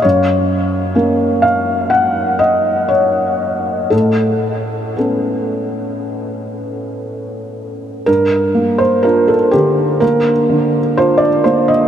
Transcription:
0.02 0.94 F#2 soft
0.02 1.43 C#5 medium
0.95 3.88 A#3 soft
0.95 3.88 C#4 soft
0.95 3.88 A#4 soft
1.42 1.91 F5 medium
1.90 2.40 F#5 medium
2.39 2.90 D#5 medium
2.89 3.91 C#5 medium
3.90 4.94 A2 soft
3.90 4.97 A4 soft
4.97 8.03 B3 soft
4.97 8.04 C#4 soft
4.97 8.04 A4 soft
8.06 9.98 G2 soft
8.06 8.80 A#4 medium
8.55 9.33 A#3 soft
8.78 9.04 C5 medium
9.03 9.49 D4 soft
9.03 9.49 F4 soft
9.03 9.28 A#4 medium
9.28 9.53 A4 medium
9.51 10.31 D3 soft
9.51 10.01 G4 medium
10.00 10.78 A#3 soft
10.00 10.97 A#4 medium
10.49 11.27 D3 soft
10.97 11.42 D4 soft
10.97 11.42 F4 soft
10.97 11.22 C5 medium
11.18 11.44 D5 medium
11.44 11.88 A#3 soft
11.44 11.69 C5 medium
11.68 11.88 D#5 medium

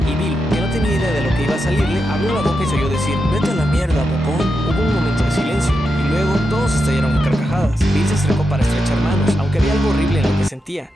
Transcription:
0.01 0.46 D#2 medium
0.01 0.98 D#3 medium
0.01 0.98 G3 medium
0.01 1.00 A#3 medium
0.01 0.99 D#4 medium
0.01 kick loud
0.01 open hi-hat soft
0.50 0.79 A#1 medium
0.50 0.85 G5 medium
0.50 snare loud
0.50 open hi-hat soft
0.82 0.99 A#5 loud
0.82 kick medium
0.90 0.98 D#2 medium
0.98 1.28 A#1 loud
0.98 1.77 A#2 medium
0.98 1.78 D3 medium
0.98 1.78 F3 medium
0.98 1.80 A#3 medium
0.98 1.79 D4 medium
0.98 1.30 A#5 medium
0.98 open hi-hat soft
1.30 1.46 A#1 medium
1.30 1.80 A#5 loud
1.30 kick medium
1.47 snare loud
1.47 open hi-hat medium
1.64 1.79 D2 medium
1.78 2.41 G1 medium
1.78 3.72 G2 medium
1.78 3.72 D3 medium
1.78 3.73 G3 medium
1.78 3.73 A#3 medium
1.78 3.73 D4 medium
1.78 2.30 G5 medium
1.78 kick loud
1.96 open hi-hat soft
2.29 2.75 D5 medium
2.44 2.74 D2 medium
2.44 snare loud
2.44 open hi-hat soft
2.62 snare soft
2.76 2.81 D5 medium
2.76 kick medium
2.85 3.22 G1 medium
2.94 3.39 C5 medium
2.94 open hi-hat soft
3.25 3.41 G1 medium
3.25 kick medium
3.41 3.80 F5 medium
3.41 snare loud
3.41 open hi-hat soft
3.58 3.88 D2 medium
3.74 kick medium
3.74 snare soft
3.90 4.36 D#2 medium
3.90 4.87 D#3 medium
3.90 4.88 G3 medium
3.90 4.88 A#3 loud
3.90 4.89 D#4 medium
3.90 kick loud
3.90 open hi-hat soft
4.38 4.69 A#1 medium
4.38 4.71 D#5 medium
4.38 snare loud
4.38 open hi-hat soft
4.57 snare soft
4.71 5.19 F5 loud
4.71 kick medium
4.80 4.88 D#2 medium
4.88 5.18 A#1 loud
4.88 5.67 A#2 medium
4.88 5.67 D3 medium
4.88 5.68 F3 medium
4.88 5.68 A#3 medium
4.88 5.71 D4 medium
4.88 open hi-hat soft
5.20 5.36 A#1 medium
5.20 5.35 F5 medium
5.20 kick medium
5.36 5.69 F5 medium
5.36 snare loud
5.36 open hi-hat medium
5.54 5.68 C2 medium
5.68 6.31 D2 medium
5.68 7.62 D3 medium
5.68 7.63 F3 medium
5.68 7.63 A3 medium
5.68 7.64 D4 medium
5.68 5.86 D5 medium
5.68 kick loud
5.68 snare soft
5.86 7.29 F5 loud
5.86 open hi-hat soft
6.34 6.64 A1 medium
6.34 snare loud
6.34 open hi-hat medium
6.52 snare soft
6.66 kick medium
6.75 7.13 D2 medium
6.83 open hi-hat medium
7.15 7.31 D2 medium
7.15 kick medium
7.32 snare loud
7.32 open hi-hat soft
7.49 7.79 A1 medium
7.64 kick medium
7.81 8.11 G1 loud
7.81 8.11 G2 medium
7.81 8.11 D3 medium
7.81 8.13 G3 loud
7.81 kick loud
7.81 crash loud
7.81 crash medium
8.12 8.29 G1 medium
8.12 8.26 G2 medium
8.12 8.27 D3 medium
8.12 crash medium
8.29 8.60 G1 medium
8.29 8.55 G2 medium
8.29 8.56 D3 medium
8.29 snare loud
8.29 crash medium
8.60 9.07 A#1 loud
8.60 9.09 A#2 loud
8.60 9.09 F3 medium
8.60 9.10 A#3 loud
8.60 kick medium
8.60 crash loud
8.78 crash medium
8.96 snare soft
9.11 9.26 G1 medium
9.11 9.26 G2 medium
9.11 9.27 D3 loud
9.11 9.28 G3 loud
9.11 crash medium
9.27 9.58 G1 medium
9.27 9.53 G2 medium
9.27 9.54 D3 medium
9.27 snare loud
9.27 crash medium
9.59 10.05 C#2 loud
9.59 10.08 C#3 medium
9.59 10.08 G#3 loud
9.59 10.08 C#4 medium
9.59 kick loud
9.59 crash loud
9.76 crash medium
10.08 10.24 G1 medium
10.08 10.22 G2 medium
10.08 10.22 D3 medium
10.08 crash medium
10.23 10.48 G1 loud
10.23 10.48 G2 loud
10.23 10.48 D3 loud
10.23 10.48 G3 loud
10.23 snare loud
10.23 crash medium

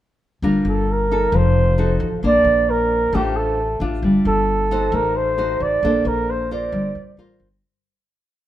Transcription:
0.42 0.63 G1 medium
0.42 1.31 G3 soft
0.42 1.07 D4 soft
0.42 1.07 F4 soft
0.42 1.07 A#4 soft
0.65 1.28 G1 medium
0.65 0.94 A4 medium
0.92 1.37 A#4 medium
1.11 1.75 D#4 soft
1.11 1.75 A4 medium
1.32 1.96 F1 medium
1.32 2.21 F3 soft
1.32 2.02 C5 medium
1.78 2.07 D#4 medium
1.78 2.07 F#4 soft
1.78 2.07 A4 medium
2.23 2.44 A#1 medium
2.23 3.11 A#3 soft
2.23 3.09 D4 soft
2.23 3.10 C5 soft
2.23 2.71 D5 medium
2.44 3.08 A#1 medium
2.70 3.16 A#4 medium
3.13 3.76 A1 medium
3.13 4.01 A3 soft
3.13 3.58 D4 medium
3.13 3.58 F4 soft
3.13 3.38 G4 medium
3.13 3.58 C5 medium
3.37 3.81 A4 medium
3.80 4.01 A1 medium
3.80 4.67 D4 medium
3.80 4.67 F4 medium
4.02 4.23 G1 medium
4.02 4.91 G3 soft
4.25 4.89 G1 medium
4.25 4.97 A4 medium
4.71 5.35 D#4 medium
4.71 5.35 F#4 soft
4.71 5.35 C5 medium
4.92 5.56 A1 medium
4.92 5.80 A3 soft
4.92 5.18 A#4 medium
5.16 5.63 C5 medium
5.38 5.79 D#4 soft
5.38 5.79 F#4 soft
5.38 5.79 C5 medium
5.60 5.81 A1 medium
5.60 6.09 D5 medium
5.83 6.04 A#1 medium
5.83 6.71 A#3 soft
5.83 6.47 D4 soft
5.83 6.47 A4 soft
5.83 6.47 C5 medium
6.05 6.68 A#1 medium
6.05 6.32 A#4 medium
6.30 6.51 C5 medium
6.51 7.15 F4 soft
6.51 7.15 A#4 soft
6.51 7.15 C5 medium
6.51 7.15 D5 medium
6.72 6.93 G1 medium
6.72 7.61 G3 soft
6.95 7.15 A#1 medium
7.17 7.38 A1 medium
7.17 7.47 F4 medium
7.17 7.47 A#4 soft
7.17 7.47 C5 soft
7.40 7.60 G1 medium

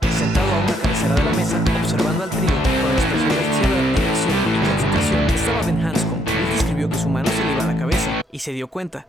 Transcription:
0.00 0.18 A1 medium
0.00 0.18 A2 loud
0.00 0.18 E3 loud
0.00 5.26 A3 medium
0.00 5.25 E4 medium
0.00 5.26 B4 medium
0.00 kick loud
0.00 crash medium
0.19 0.35 A1 medium
0.19 0.36 A2 medium
0.19 0.36 E3 medium
0.35 0.67 G1 loud
0.35 0.68 G2 medium
0.35 0.68 D3 medium
0.35 0.68 G3 loud
0.35 kick loud
0.35 open hi-hat medium
0.68 muted picked electric bass stroke soft
0.68 muted overdriven electric guitar stroke medium
0.68 snare loud
0.68 open hi-hat medium
0.84 1.00 A1 loud
0.84 1.01 A2 loud
0.84 1.01 E3 loud
0.84 kick loud
1.00 1.17 A1 medium
1.00 1.17 A2 medium
1.00 1.18 E3 medium
1.00 open hi-hat medium
1.17 1.33 D2 medium
1.17 1.33 D3 loud
1.17 1.34 A3 loud
1.17 kick loud
1.33 1.50 A1 medium
1.33 1.50 A2 medium
1.33 1.50 E3 medium
1.33 open hi-hat medium
1.51 1.66 A1 medium
1.51 1.65 A2 medium
1.51 1.66 E3 medium
1.66 1.82 A1 medium
1.66 1.81 A2 medium
1.66 1.81 E3 loud
1.66 kick loud
1.66 open hi-hat medium
1.82 1.99 A1 loud
1.82 1.99 A2 medium
1.82 1.99 E3 medium
1.99 2.15 A1 medium
1.99 2.15 A2 medium
1.99 2.17 E3 medium
1.99 snare loud
1.99 open hi-hat medium
2.16 muted overdriven electric guitar stroke medium
2.16 muted picked electric bass stroke soft
2.32 2.48 A1 medium
2.32 2.48 A2 medium
2.32 2.49 E3 medium
2.32 open hi-hat medium
2.49 2.64 D2 medium
2.49 2.64 D3 loud
2.49 2.65 A3 medium
2.49 kick loud
2.64 2.96 C2 medium
2.64 2.97 C3 medium
2.64 2.98 G3 loud
2.64 2.98 C4 loud
2.64 kick loud
2.64 open hi-hat medium
2.98 3.13 A1 medium
2.98 3.13 A2 loud
2.98 3.14 E3 loud
2.98 kick medium
2.98 open hi-hat medium
3.14 3.29 D#2 medium
3.14 3.29 D#3 medium
3.14 3.30 A#3 medium
3.30 3.61 D2 medium
3.30 3.62 D3 medium
3.30 3.62 A3 medium
3.30 3.62 D4 loud
3.30 snare loud
3.30 open hi-hat medium
3.62 3.95 C2 medium
3.62 3.95 C3 medium
3.62 3.95 G3 loud
3.62 3.95 C4 medium
3.62 kick loud
3.62 open hi-hat medium
3.96 4.27 A1 medium
3.96 4.28 A2 loud
3.96 4.29 E3 loud
3.96 4.29 A3 loud
3.96 kick loud
3.96 open hi-hat medium
4.29 4.44 C2 medium
4.29 4.45 C3 medium
4.29 4.46 G3 medium
4.29 open hi-hat medium
4.45 4.61 A1 medium
4.45 4.61 A2 medium
4.45 4.62 E3 loud
4.62 4.93 G1 medium
4.62 4.94 G2 medium
4.62 4.93 D3 medium
4.62 4.95 G3 loud
4.62 snare medium
4.80 high tom medium
4.94 5.26 D2 loud
4.94 5.27 D3 medium
4.94 5.27 A3 medium
4.94 5.27 D4 medium
4.94 mid tom medium
5.12 floor tom medium
5.27 5.54 A1 medium
5.27 5.59 A2 medium
5.27 5.59 E3 medium
5.27 5.59 A3 medium
5.27 kick loud
5.27 closed hi-hat medium
5.60 5.87 A1 medium
5.60 5.90 A2 medium
5.60 5.90 E3 medium
5.60 closed hi-hat medium
5.93 6.20 A1 medium
5.93 6.23 A2 medium
5.93 6.24 E3 medium
5.93 snare loud
5.93 closed hi-hat medium
6.26 6.53 E1 medium
6.26 6.57 A2 medium
6.26 6.58 E3 medium
6.26 6.58 A3 medium
6.26 closed hi-hat medium
6.59 6.85 A1 medium
6.59 6.89 A2 medium
6.59 6.89 E3 medium
6.59 kick loud
6.59 closed hi-hat medium
6.91 7.19 A1 medium
6.91 7.22 A2 medium
6.91 7.22 E3 medium
6.91 closed hi-hat medium
7.24 7.77 A1 medium
7.24 7.56 A2 medium
7.24 7.56 E3 medium
7.24 7.56 A3 medium
7.24 snare loud
7.24 closed hi-hat medium
7.58 7.88 A2 medium
7.58 7.88 E3 medium
7.58 closed hi-hat medium
7.91 8.18 A1 medium
7.91 8.22 A2 medium
7.91 8.22 E3 medium
7.91 8.22 A3 loud
7.91 kick loud
7.91 closed hi-hat medium

